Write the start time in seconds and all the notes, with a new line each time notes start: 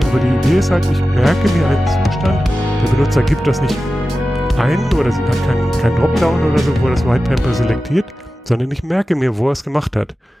Already playing: D#4 F#4
0.01 F#1 A#3 C#4 E4 F#4 A#4 C#5, kick, closed hi-hat
0.09 F#4
0.43 snare, closed hi-hat
0.83 closed hi-hat
1.23 A#3 C#4 F#4 A#4 C#5, snare
1.46 snare
1.65 D#5 F#5
1.86 E5 G#5
2.05 G1 F#5 A#5, mid tom
2.25 D#5 F#5, floor tom
2.45 G#1 G#2 F#3 A#3 B3 D#4 F#4 G#4 A#4, kick, crash
2.49 B3 G#4
2.86 closed hi-hat
3.27 F#1, kick, closed hi-hat
3.67 G#3 A#3 D#4 F#4 G#4, snare, closed hi-hat
3.75 B3
4.10 B3 D#4 F#4 B4, closed hi-hat
4.50 F1, kick, closed hi-hat
4.90 F#1 F#3 A#3 C#4 F#4 A#4, kick, closed hi-hat
4.96 A#3 A#4
5.32 snare, closed hi-hat
5.73 E1, closed hi-hat
6.12 A#3 C#4 F#4 G#4, snare
6.57 snare
6.76 mid tom
6.96 A#1, floor tom
7.36 B1 F#3 B3 D#4 F#4 B4 D#5, kick, floor tom, crash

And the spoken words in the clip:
Aber die Idee ist halt, ich merke mir einen Zustand, der Benutzer gibt das nicht ein oder hat keinen kein Dropdown oder so, wo er das White Paper selektiert, sondern ich merke mir, wo er es gemacht hat.